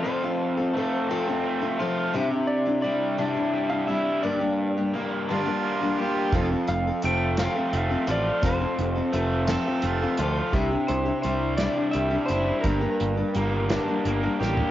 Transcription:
<<
  \new Staff \with { instrumentName = "Electric slide guitar" } { \time 6/8 \key f \major \tempo 4. = 57 c''2 r4 | r8 d''8 d''4~ d''16 f''16 e''8 | d''2 r4 | r8 f''8 g''8 f''8 f''8 d''8 |
c''4 r2 | r8 c''8 c''8 d''8 e''8 c''8 | bes'2~ bes'8 r8 | }
  \new Staff \with { instrumentName = "Harmonica" } { \time 6/8 \key f \major r2. | r2. | r4. f'4 f'8~ | f'16 r2 r8. |
r4. a'8 f'8 r8 | r2. | r2. | }
  \new Staff \with { instrumentName = "Steel-string acoustic guitar" } { \time 6/8 \key f \major <f c' f' a'>16 <c' f' a'>8 <c' f' a'>16 <f c' f' a'>8 <f c' f' a'>16 <c' f' a'>8 <c' f' a'>16 <f c' f' a'>8 | <c g d' e' g'>16 <d' e' g'>8 <d' e' g'>16 <g d' e' g'>8 <c g d' e' g'>16 <d' e' g'>8 <d' e' g'>16 <g d' e' g'>8 | <g, d g bes d' g'>16 <g bes d' g'>8 <g bes d' g'>16 <g bes d' g'>8 <g, d g bes d' g'>16 <g bes d' g'>8 <g bes d' g'>16 <g bes d' g'>8 | <f c' f' a'>16 <c' f' a'>8 <c' f' a'>16 <f c' f' a'>8 <f c' f' a'>16 <c' f' a'>8 <c' f' a'>16 <f c' f' a'>8 |
<f c' f' a'>16 <c' f' a'>8 <c' f' a'>16 <f c' f' a'>8 <f c' f' a'>16 <c' f' a'>8 <c' f' a'>16 <f c' f' a'>8 | <c g d' e' g'>16 <d' e' g'>8 <d' e' g'>16 <g d' e' g'>8 <c g d' e' g'>16 <d' e' g'>8 <d' e' g'>16 <g d' e' g'>8 | <g, d g bes d' g'>16 <g bes d' g'>8 <g bes d' g'>16 <g bes d' g'>8 <g, d g bes d' g'>16 <g bes d' g'>8 <g bes d' g'>16 <g bes d' g'>8 | }
  \new Staff \with { instrumentName = "Overdriven electric guitar" } { \time 6/8 \key f \major <f, a c' f'>4 a8 c'8 a8 f'8 | c4 g8 d'8 g8 e'8 | g,4 bes8 d'8 bes8 g'8 | f,4 a8 c'8 a8 f'8 |
f,4 a8 c'8 a8 f'8 | c4 g8 d'8 g8 e'8 | g,4 bes8 d'8 bes8 g'8 | }
  \new Staff \with { instrumentName = "Picked electric bass" } { \clef bass \time 6/8 \key f \major r2. | r2. | r2. | f,,8 f,,8 f,,4 f,,8 a,,8 |
f,,8 f,,8 f,,4 f,,8 d,8 | c,8 c,8 c,4 c,8 ges,,8 | g,,8 g,,8 g,,4 g,,8 a,,8 | }
  \new DrumStaff \with { instrumentName = "Drums" } \drummode { \time 6/8 r4. r4. | r4. r4. | r4. r4. | <hh bd>8 hh8 hh8 <hh sn>8 hh8 hh8 |
<hh bd>8 hh8 hh8 <hh sn>8 hh8 hh8 | <hh bd>8 hh8 hh8 <hh sn>8 hh8 hh8 | <hh bd>8 hh8 hh8 <hh sn>8 hh8 sn16 tomfh16 | }
>>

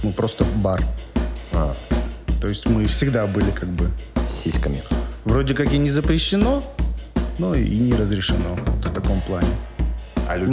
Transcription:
\new DrumStaff \with { instrumentName = "Drums" } \drummode { \time 4/4 \tempo 4 = 160 <hho hhp>8 <hho hhp>8 <hho hhp bd sn>8 <hho hhp>8 <hho hhp bd>8 <hho hhp>8 <hho hhp bd sn>8 <hho hhp>8 | <hho hhp bd>8 <hho hhp>8 <hho hhp bd sn>8 <hho hhp>8 <hho hhp bd>8 <hho hhp>8 <hho hhp bd sn>8 <cymc bd>8 | <hho hhp>8 <hho hhp>8 <hho hhp bd sn>8 <hho hhp>8 <hho hhp bd>8 <hho hhp>8 <hho hhp bd sn>8 <hho hhp>8 | <hho hhp bd>8 <hho hhp>8 <hho hhp bd sn>8 <hho hhp>8 <hho hhp bd>8 <hho hhp>8 <hho hhp bd sn>8 <hho hhp>8 |
<hho hhp bd>8 <hho hhp>8 <hho hhp bd sn>8 <hho hhp>8 <hho hhp bd>8 <hho hhp>8 <hho hhp bd sn>8 <hho hhp>8 | <hho hhp bd>8 <hho hhp>8 <hho hhp bd sn>8 <hho hhp>8 <bd sn>16 sn8 tommh16 <bd toml>8 tomfh16 tomfh16 | <cymc bd>8 hho8 <hh bd sn>8 hho8 <hh bd>8 hho8 <hh bd sn>8 hho8 | }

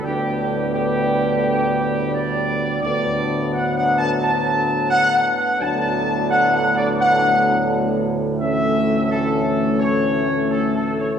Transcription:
<<
  \new Staff \with { instrumentName = "Trumpet section" } { \time 4/4 \key b \minor \tempo 4 = 86 g'4 g'2 d''4 | d''4 \tuplet 3/2 { fis''8 fis''8 a''8 } a''4 \tuplet 3/2 { fis''8 fis''8 fis''8 } | a''4 \tuplet 3/2 { fis''8 fis''8 d''8 } fis''4 r4 | e''4 a'4 cis''4 \tuplet 3/2 { a'8 a'8 cis''8 } | }
  \new Staff \with { instrumentName = "French horn section" } { \time 4/4 \key b \minor <b d'>1 | <b d'>1 | <b d'>1 | <a cis'>1 | }
  \new Staff \with { instrumentName = "Trombone section" } { \clef bass \time 4/4 \key b \minor << { g1~ | g4 fis2. | fis1 | e1 | } \\ { a,1 | a,1 | a,1~ | a,1 | } >> }
  \new Staff \with { instrumentName = "Tuba" } { \clef bass \time 4/4 \key b \minor d,1 | d,2.~ d,8 r8 | d,1~ | d,1 | }
>>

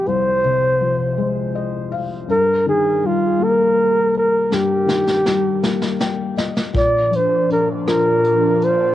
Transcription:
<<
  \new Staff \with { instrumentName = "Flugelhorn" } { \time 6/8 \key ees \major \tempo 4. = 54 c''2 r4 | bes'8 aes'8 f'8 bes'4 bes'8 | g'2 r4 | d''8 c''8 bes'8 bes'4 c''8 | }
  \new Staff \with { instrumentName = "Felt piano" } { \time 6/8 \key ees \major r2 ees''8 f''8 | r2. | r2 g''8 ees''8 | r2. | }
  \new Staff \with { instrumentName = "Felt piano" } { \clef bass \time 6/8 \key ees \major <c, aes>8 c8 f8 aes4. | g,8 ees8 g8 bes4. | g,8 ees8 g8 bes4. | bes,8 f8 d'8 f'4. | }
  \new Staff \with { instrumentName = "Analog synth pad" } { \clef bass \time 6/8 \key ees \major r2. | r2. | r2. | <bes, f d'>2. | }
  \new DrumStaff \with { instrumentName = "Drums" } \drummode { \time 6/8 r4. r4. | r4. r4. | sn8 sn16 sn16 sn8 sn16 sn16 sn8 sn16 sn16 | <hh bd>8 hh8 hh8 <hh ss>8 hh8 hh8 | }
>>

